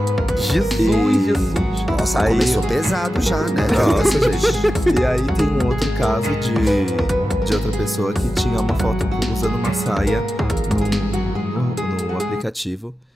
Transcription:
Already playing: synth keys G#2, 808-style bass G#2, nylon-string guitar B3 B4
0.07 synth keys G#2, closed hi-hat
0.18 808-style bass G#1, nylon-string guitar A#3 A#4, kick
0.28 synth keys F#3, nylon-string guitar B3 B4, kick, closed hi-hat
0.39 808-style bass G#2
0.50 808-style bass G#1, synth keys G#2, kick, closed hi-hat
0.61 nylon-string guitar A#3 A#4
0.71 synth keys G#2, snare, closed hi-hat
0.92 synth keys G#2, nylon-string guitar G#3 G#4, closed hi-hat
1.13 synth keys G#2, closed hi-hat
1.35 808-style bass G#1, synth keys F#3, kick, open hi-hat
1.56 808-style bass G#1, synth keys G#2, nylon-string guitar F#3 F#4, kick, closed hi-hat
1.76 synth keys G#2, closed hi-hat
1.88 808-style bass G#1, nylon-string guitar E3 E4, kick
1.98 synth keys F#3, nylon-string guitar F#3 F#4, kick, closed hi-hat
2.20 808-style bass G#1, synth keys G#2, kick, closed hi-hat
2.31 nylon-string guitar F#3 F#4
2.41 808-style bass B1, synth keys G#2, snare, closed hi-hat
2.57 808-style bass G#1
2.62 synth keys G#2, nylon-string guitar G#3 G#4, closed hi-hat
2.84 string section C#2 A#2 F#3, synth keys G#2, closed hi-hat
3.05 synth keys F#3, closed hi-hat
3.16 808-style bass G#1, kick
3.26 synth keys G#2, nylon-string guitar A#3 A#4, closed hi-hat
3.48 synth keys G#2, closed hi-hat
3.58 808-style bass G#2, nylon-string guitar G#3 G#4, kick
3.68 synth keys E3, nylon-string guitar A#3 A#4, kick, closed hi-hat
3.76 closed hi-hat
3.83 closed hi-hat
3.90 808-style bass G#1, synth keys G#2, kick, closed hi-hat
3.97 nylon-string guitar G#3 G#4, closed hi-hat
4.04 closed hi-hat
4.11 synth keys G#2, snare, closed hi-hat
4.32 synth keys G#2, nylon-string guitar F#3 F#4, closed hi-hat
4.54 synth keys G#2, nylon-string guitar G#3 G#4, closed hi-hat
4.75 808-style bass G#1, synth keys E3, kick, closed hi-hat, open hi-hat
4.82 closed hi-hat
4.89 closed hi-hat
4.96 808-style bass G#1, synth keys G#2, nylon-string guitar G#3 G#4, kick, closed hi-hat
5.17 synth keys G#2, closed hi-hat
5.28 808-style bass G#1, nylon-string guitar F#3 F#4, kick
5.39 synth keys G#3, nylon-string guitar G#3 G#4, kick, closed hi-hat
5.60 808-style bass G#1, synth keys G#2, kick, closed hi-hat
5.71 nylon-string guitar G#3 G#4
5.81 synth keys G#2, snare, closed hi-hat
6.03 808-style bass B1, synth keys G#2, nylon-string guitar A#3 A#4, closed hi-hat
6.24 string section B1 G#2 D#3, synth keys G#2, closed hi-hat
6.45 synth keys G#3, closed hi-hat
6.56 808-style bass B1, kick
6.67 synth keys G#2, nylon-string guitar B3 B4, closed hi-hat
6.77 808-style bass G#2
6.88 synth keys G#2, closed hi-hat
6.99 808-style bass G#1, nylon-string guitar A#3 A#4, kick
7.09 synth keys F#3, nylon-string guitar B3 B4, kick, closed hi-hat
7.20 808-style bass G#2
7.30 808-style bass G#1, synth keys G#2, kick, closed hi-hat
7.42 nylon-string guitar A#3 A#4
7.52 synth keys G#2, snare, closed hi-hat
7.73 synth keys G#2, nylon-string guitar G#3 G#4, closed hi-hat
7.94 synth keys G#2, closed hi-hat
8.16 808-style bass G#1, synth keys F#3, kick, open hi-hat
8.37 808-style bass G#1, synth keys G#2, nylon-string guitar F#3 F#4, kick, closed hi-hat
8.57 synth keys G#2, closed hi-hat
8.69 808-style bass G#1, nylon-string guitar E3 E4, kick
8.79 808-style bass G#1, synth keys F#3, nylon-string guitar F#3 F#4, kick, closed hi-hat
9.01 808-style bass G#1, synth keys G#2, kick, closed hi-hat
9.11 nylon-string guitar F#3 F#4
9.22 808-style bass B1, synth keys G#2, snare, closed hi-hat
9.38 808-style bass G#1
9.42 synth keys G#2, nylon-string guitar G#3 G#4, closed hi-hat
9.65 string section C#2 A#2 F#3, synth keys G#2, closed hi-hat
9.86 synth keys F#3, closed hi-hat
9.96 808-style bass G#1, kick
10.07 synth keys G#2, nylon-string guitar A#3 A#4, closed hi-hat
10.28 synth keys G#2, closed hi-hat
10.39 808-style bass G#2, nylon-string guitar G#3 G#4, kick
10.49 808-style bass G#1, synth keys E3, nylon-string guitar A#3 A#4, kick, closed hi-hat
10.57 closed hi-hat
10.64 closed hi-hat
10.71 808-style bass G#1, synth keys G#2, kick, closed hi-hat
10.78 nylon-string guitar G#3 G#4, closed hi-hat
10.85 closed hi-hat
10.92 synth keys G#2, snare, closed hi-hat
11.13 synth keys G#2, nylon-string guitar F#3 F#4, closed hi-hat
11.35 synth keys G#2, nylon-string guitar G#3 G#4
11.56 synth keys E3
11.77 nylon-string guitar G#3 G#4, closed hi-hat
11.99 closed hi-hat
12.09 nylon-string guitar F#3 F#4
12.20 nylon-string guitar G#3 G#4, closed hi-hat

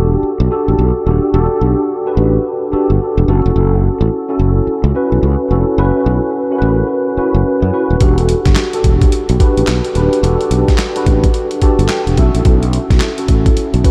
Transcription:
Already playing: fretless electric bass E1, tine electric piano D4 F#4 G4 A4
0.23 muted fretless electric bass stroke
0.40 fretless electric bass B1
0.51 tine electric piano D4 F#4 G4 A4
0.68 fretless electric bass A1
0.79 fretless electric bass B1
1.06 fretless electric bass D#1, tine electric piano D4 F#4 G4 A4
1.34 fretless electric bass E1, tine electric piano D4 F#4 G4 A4
1.61 fretless electric bass B1
2.06 tine electric piano D4 F#4 G4 B4
2.17 fretless electric bass A1
2.72 tine electric piano D4 F#4 G4 A4, muted fretless electric bass stroke
2.90 fretless electric bass G1
3.17 fretless electric bass E1
3.28 fretless electric bass F#1, tine electric piano C#4 E4 F#4 A4
3.46 fretless electric bass F1
3.56 fretless electric bass F#1
4.01 fretless electric bass A1
4.29 tine electric piano C#4 E4 F#4 A4
4.39 fretless electric bass F#1
4.67 muted fretless electric bass stroke
4.84 fretless electric bass C#2
4.95 tine electric piano C#4 E4 F#4 B4
5.12 fretless electric bass B1
5.23 fretless electric bass C#2
5.50 fretless electric bass F1, tine electric piano C#4 E4 F#4 A4
5.78 fretless electric bass F#1, tine electric piano C#4 E4 F#4 B4
6.06 fretless electric bass B1
6.51 tine electric piano C#4 E4 F#4 A#4
6.59 fretless electric bass A1, tine electric piano B4
7.17 tine electric piano C#4 E4 F#4 B4, muted fretless electric bass stroke
7.35 fretless electric bass F#1
7.62 fretless electric bass F#2
7.73 tine electric piano C#4 E4 F#4 B4
7.90 fretless electric bass D#1
8.00 fretless electric bass E1, tine electric piano D4 F#4 G4 A4, kick, closed hi-hat
8.18 closed hi-hat
8.29 closed hi-hat
8.45 fretless electric bass G1, kick, snare, closed hi-hat
8.55 snare, clap, closed hi-hat
8.73 tine electric piano D4 F#4 G4 A4, closed hi-hat
8.84 fretless electric bass E1, kick, closed hi-hat
9.01 kick, closed hi-hat
9.12 muted fretless electric bass stroke, closed hi-hat
9.29 fretless electric bass B1, closed hi-hat
9.40 tine electric piano D4 F#4 G4 B4, kick, closed hi-hat
9.57 fretless electric bass A1, closed hi-hat
9.67 fretless electric bass B1, snare, clap, closed hi-hat
9.85 closed hi-hat
9.95 fretless electric bass D#1, tine electric piano D4 F#4 G4 B4, closed hi-hat
10.13 closed hi-hat
10.22 fretless electric bass E1, tine electric piano D4 F#4 G4 A4, closed hi-hat
10.41 closed hi-hat
10.51 fretless electric bass B1, closed hi-hat
10.68 kick, snare, closed hi-hat
10.78 snare, clap, closed hi-hat
10.96 tine electric piano D4 F#4 G4 B4, closed hi-hat
11.06 fretless electric bass A1, kick, closed hi-hat
11.24 kick, closed hi-hat
11.34 closed hi-hat
11.51 closed hi-hat
11.62 tine electric piano D4 F#4 G4 A4 A5, muted fretless electric bass stroke, kick, closed hi-hat
11.79 fretless electric bass G1, closed hi-hat
11.88 tine electric piano G5, snare, clap, closed hi-hat
12.07 fretless electric bass E1, closed hi-hat
12.17 fretless electric bass B1, tine electric piano C#4 E4 F#4 A4 E5, kick, closed hi-hat
12.35 fretless electric bass A#1, closed hi-hat
12.45 fretless electric bass B1, kick, closed hi-hat
12.63 closed hi-hat
12.73 closed hi-hat
12.90 fretless electric bass B1, kick, snare, closed hi-hat
13.00 snare, clap, closed hi-hat
13.18 tine electric piano C#4 E4 F#4 A4, closed hi-hat
13.28 fretless electric bass A1, kick, closed hi-hat
13.46 kick, closed hi-hat
13.57 muted fretless electric bass stroke, closed hi-hat
13.74 fretless electric bass B1, closed hi-hat
13.84 tine electric piano C#4 E4 F#4 B4, kick, closed hi-hat

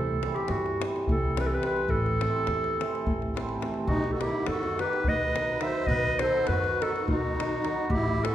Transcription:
Already playing: upright bass C2, clarinet A4
0.23 hammered dulcimer C3 E3 G3 C4, davul high
0.36 clarinet G4, davul high
0.48 upright bass G2, clarinet F#4, davul high
0.66 davul high
0.80 hammered dulcimer C3 E3 G3 C4, davul high
0.96 davul high
1.07 upright bass C2, clarinet A4, davul low
1.37 hammered dulcimer C3 E3 G3 C4, clarinet B4, davul high
1.46 clarinet A4
1.54 clarinet B4
1.63 hammered dulcimer C3 E3 G3 C4, clarinet B4, davul high
1.76 davul high
1.88 upright bass A1, clarinet A4, davul low
2.06 davul high
2.21 hammered dulcimer C3 E3 A3 C4, davul high
2.36 davul high
2.47 upright bass E2, davul high
2.64 davul high
2.80 hammered dulcimer C3 E3 A3 C4, davul high
2.95 davul high
3.06 upright bass A1, davul low
3.22 davul high
3.34 hammered dulcimer C3 E3 A3 C4, davul high
3.49 davul high
3.61 hammered dulcimer C3 E3 A3 C4, davul high
3.74 davul high
3.87 upright bass B1, accordion D#4, clarinet F#4, davul low
4.04 davul high
4.12 accordion F#4, clarinet A4
4.21 hammered dulcimer D#3 F#3 B3 D#4, accordion E4, clarinet G4, davul high
4.46 upright bass F#2, accordion F#4, clarinet A4, davul high
4.63 davul high
4.77 hammered dulcimer D#3 F#3 B3 D#4, accordion G4, clarinet B4, davul high
4.93 davul high
5.04 upright bass B1, accordion B4, clarinet D#5, davul low
5.36 hammered dulcimer D#3 F#3 B3 D#4, davul high
5.60 hammered dulcimer D#3 F#3 B3 D#4, accordion C5, clarinet E5, davul high
5.87 upright bass B1, accordion B4, clarinet D#5, davul low
6.03 davul high
6.19 hammered dulcimer D#3 F#3 B3 D#4, accordion A4, clarinet C5, davul high
6.47 upright bass F#2, accordion F#4, clarinet B4, davul high
6.64 davul high
6.80 hammered dulcimer D#3 F#3 B3 D#4, accordion F#4, clarinet A4, davul high
6.96 davul high
7.07 upright bass B1, accordion D#4, clarinet F#4, davul low
7.35 hammered dulcimer D#3 F#3 B3 D#4
7.40 davul high
7.61 hammered dulcimer D#3 F#3 B3 D#4, davul high
7.90 upright bass A1, accordion E4, clarinet G4, davul low
8.08 davul high
8.23 hammered dulcimer E3 A3 C4 E4, accordion F#4, clarinet A4, davul high

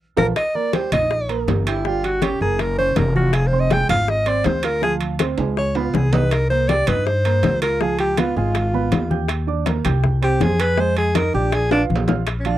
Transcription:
0.17 upright bass A#1, grand piano F4 A4 A#4, alto saxophone A#4, high bongo, high conga, high timbale
0.36 alto saxophone D#5, high bongo, high timbale
0.54 grand piano A#3 A#4 A#5, alto saxophone D5, high conga
0.73 grand piano G3 G4 G5, alto saxophone C5, high bongo, high conga, high timbale, low timbale
0.92 upright bass A#1, grand piano D#4 D#5 D#6, alto saxophone D#5, high bongo, high conga, low conga, high timbale
1.11 high bongo, high conga
1.28 grand piano A#3 A#4 A#5, high conga, high timbale
1.47 upright bass G1, high bongo, low bongo, high conga, high timbale, low timbale
1.66 alto saxophone E4, grand piano G4 G5 G6, high bongo, high conga, high timbale
1.85 grand piano G3 G4 G5, alto saxophone F4, high bongo, high conga
2.04 alto saxophone F#4, high conga, high timbale
2.22 grand piano C#4 C#5 C#6, alto saxophone G4, high bongo, high conga, high timbale, low timbale
2.40 upright bass F#1, grand piano A#3 A#4 A#5, alto saxophone G#4, high bongo, high conga
2.59 alto saxophone A#4, high bongo, high conga, high timbale
2.78 grand piano C#4 C#5 C#6, alto saxophone C5, high conga
2.96 upright bass F1, alto saxophone A#4, high bongo, low bongo, high conga, high timbale, low timbale
3.15 grand piano F4 F5 F6, alto saxophone F#4, high bongo, high conga
3.33 alto saxophone G#4, high bongo, high timbale
3.47 alto saxophone C5
3.52 grand piano C4 C5 C6, high conga
3.60 alto saxophone D#5
3.70 grand piano G#3 G#4 G#5, alto saxophone G5, high bongo, high conga, high timbale, low timbale
3.89 upright bass G#1, grand piano F4 F5 F6, alto saxophone F5, high bongo, high conga, low conga, high timbale
4.08 alto saxophone D#5, high bongo, high conga
4.26 grand piano C4 C5 C6, alto saxophone D5, high conga, high timbale
4.44 upright bass D2, alto saxophone C5, high bongo, low bongo, high conga, high timbale, low timbale
4.63 grand piano F4 F5 F6, alto saxophone A#4, high bongo, high conga, high timbale
4.82 grand piano F3 F4 F5, alto saxophone G#4, high bongo, high conga
5.01 high conga, high timbale
5.19 grand piano C4 C5 C6, high bongo, high conga, high timbale, low timbale
5.38 upright bass C#2, grand piano G#3 G#4 G#5, high bongo, high conga, high timbale
5.57 alto saxophone C#5, high bongo, high conga
5.75 grand piano B3 B4 B5, alto saxophone F4, high conga, high timbale
5.94 upright bass C2, alto saxophone G#4, high bongo, low bongo, high conga, low timbale
6.13 grand piano D#4 D#5 D#6, alto saxophone B4, high bongo, high conga, low timbale
6.31 alto saxophone A#4, high bongo, high conga, high timbale
6.50 grand piano A#3 A#4 A#5, alto saxophone C5, high conga
6.69 grand piano G3 G4 G5, alto saxophone D5, high bongo, high conga, high timbale, low timbale
6.87 upright bass G2, grand piano D#4 D#5 D#6, alto saxophone B4, high bongo, high conga, low conga, high timbale
7.06 alto saxophone C5, high bongo, high conga
7.25 grand piano A#3 A#4 A#5, high conga, high timbale
7.43 upright bass C#2, high bongo, low bongo, high conga, high timbale, low timbale
7.62 grand piano F4 F5 F6, alto saxophone A#4, high bongo, high conga, high timbale
7.81 grand piano F3 F4 F5, alto saxophone G#4, high bongo, high conga
7.99 alto saxophone G4, high conga, high timbale
8.17 grand piano B3 B4 B5, alto saxophone F4, high bongo, high conga, high timbale, low timbale
8.36 upright bass G#1, grand piano G#3 G#4 G#5, alto saxophone F4, high bongo, high conga
8.55 high bongo, high conga, high timbale
8.74 grand piano B3 B4 B5, high conga
8.91 upright bass D#2, high bongo, low bongo, high conga, high timbale, low timbale
9.10 grand piano G4 G5 G6, high bongo, high conga
9.28 high bongo, high timbale
9.47 grand piano D4 D5 D6, high conga
9.66 grand piano A#3 A#4 A#5, high bongo, high conga, high timbale, low timbale
9.85 upright bass C2, grand piano G4 G5 G6, high bongo, high conga, low conga, high timbale
10.04 high bongo, high conga, low conga
10.22 grand piano C4 C5 C6, alto saxophone G4, high conga, high timbale
10.41 upright bass F2, alto saxophone G#4, high bongo, low bongo, high conga, high timbale, low timbale
10.59 grand piano G#4 G#5 G#6, alto saxophone B4, high bongo, high conga, high timbale
10.77 grand piano G#3 G#4 G#5, alto saxophone C5, high bongo, high conga
10.97 alto saxophone G#4, high conga, high timbale
11.15 grand piano D#4 D#5 D#6, alto saxophone A#4, high bongo, high conga, high timbale, low timbale
11.33 upright bass A#1, grand piano D4 D5 D6, alto saxophone G4, high bongo, high conga
11.52 alto saxophone G#4, high bongo, high conga, high timbale
11.71 alto saxophone D4, grand piano F4 F5 F6, high bongo, high conga, high timbale
11.90 upright bass A#1, high conga
11.96 low timbale
12.08 grand piano F4 F5 F6, low bongo, high conga, low timbale
12.27 high bongo, high timbale
12.40 alto saxophone C#4
12.45 grand piano F3 F4 F5, alto saxophone D4, high conga, high timbale

